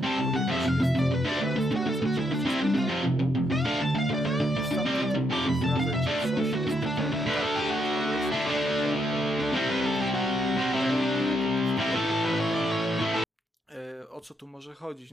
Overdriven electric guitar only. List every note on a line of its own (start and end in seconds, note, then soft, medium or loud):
0.03 0.17 C3 loud
0.03 0.18 G3 loud
0.03 0.18 C4 loud
0.18 0.33 C3 medium
0.18 0.33 G3 medium
0.34 0.48 C3 medium
0.34 0.48 G3 medium
0.48 0.63 F2 medium
0.48 0.64 C3 medium
0.48 0.64 F3 medium
0.65 0.78 F2 medium
0.65 0.79 C3 medium
0.80 0.93 F2 medium
0.80 0.94 C3 medium
0.95 1.09 F2 medium
0.95 1.09 C3 medium
1.11 1.24 F2 medium
1.11 1.24 C3 medium
1.25 1.39 D3 loud
1.25 1.39 A3 loud
1.25 1.40 D4 loud
1.40 1.54 D3 medium
1.40 1.54 A3 medium
1.56 1.69 D3 medium
1.56 1.69 A3 medium
1.71 1.84 D3 medium
1.71 1.85 A3 medium
1.86 1.99 D3 medium
1.86 2.00 A3 medium
2.02 2.15 D3 medium
2.02 2.15 A3 medium
2.17 2.30 D3 medium
2.17 2.30 A3 medium
2.31 2.44 D3 medium
2.31 2.45 A3 medium
2.45 2.59 C3 loud
2.45 2.59 G3 medium
2.45 2.60 C4 loud
2.60 2.73 C3 medium
2.60 2.74 G3 medium
2.74 2.88 C3 medium
2.74 2.89 G3 medium
2.88 3.03 F2 medium
2.88 3.03 C3 loud
2.88 3.04 F3 loud
3.04 3.18 F2 medium
3.04 3.19 C3 loud
3.20 3.34 F2 medium
3.20 3.34 C3 medium
3.35 3.49 F2 medium
3.35 3.49 C3 medium
3.50 3.64 F2 medium
3.50 3.65 C3 medium
3.65 3.80 D3 loud
3.65 3.79 A3 loud
3.65 3.80 D4 loud
3.80 3.94 D3 medium
3.80 3.94 A3 medium
3.95 4.08 D3 medium
3.95 4.09 A3 medium
4.09 4.24 D3 medium
4.09 4.24 A3 medium
4.25 4.39 D3 medium
4.25 4.39 A3 loud
4.40 4.54 D3 medium
4.40 4.54 A3 medium
4.57 4.70 D3 medium
4.57 4.70 A3 medium
4.71 4.85 D3 medium
4.71 4.85 A3 medium
4.86 5.00 C3 medium
4.86 5.01 G3 loud
4.86 5.01 C4 loud
5.01 5.14 C3 medium
5.01 5.14 G3 medium
5.15 5.30 C3 medium
5.15 5.30 G3 medium
5.30 5.45 F2 medium
5.30 5.45 C3 medium
5.30 5.46 F3 loud
5.46 5.60 F2 medium
5.46 5.60 C3 medium
5.61 5.74 F2 medium
5.61 5.75 C3 medium
5.76 5.90 F2 medium
5.76 5.90 C3 medium
5.93 6.06 F2 medium
5.93 6.06 C3 medium
6.07 6.21 D3 medium
6.07 6.22 A3 loud
6.07 6.22 D4 loud
6.22 6.36 D3 medium
6.22 6.36 A3 medium
6.37 6.51 D3 medium
6.37 6.51 A3 medium
6.53 6.66 D3 medium
6.53 6.67 A3 medium
6.67 6.81 D3 medium
6.67 6.81 A3 medium
6.83 6.96 D3 medium
6.83 6.96 A3 medium
6.97 7.11 D3 medium
6.97 7.12 A3 medium
7.12 7.25 D3 medium
7.12 7.26 A3 medium
7.26 8.31 D3 loud
7.26 8.33 A3 loud
7.26 8.30 D4 loud
8.32 8.45 D3 medium
8.32 8.48 A3 medium
8.32 8.46 D4 medium
8.46 9.52 D3 loud
8.46 9.53 A3 loud
8.46 9.53 D4 loud
9.53 10.55 C3 medium
9.53 10.58 G3 loud
9.53 10.59 C4 loud
10.57 10.71 C3 medium
10.57 10.73 G3 medium
10.57 10.74 C4 medium
10.72 11.76 C3 medium
10.72 11.79 G3 medium
10.72 11.79 C4 loud
11.78 11.92 C3 medium
11.78 11.93 G3 medium
11.78 11.94 C4 medium
11.93 12.98 A2 medium
11.93 13.01 E3 loud
11.93 13.00 A3 medium
12.99 13.12 A2 medium
12.99 13.15 E3 medium
12.99 13.15 A3 loud
13.13 13.24 A2 loud
13.13 13.24 E3 loud
13.13 13.24 A3 loud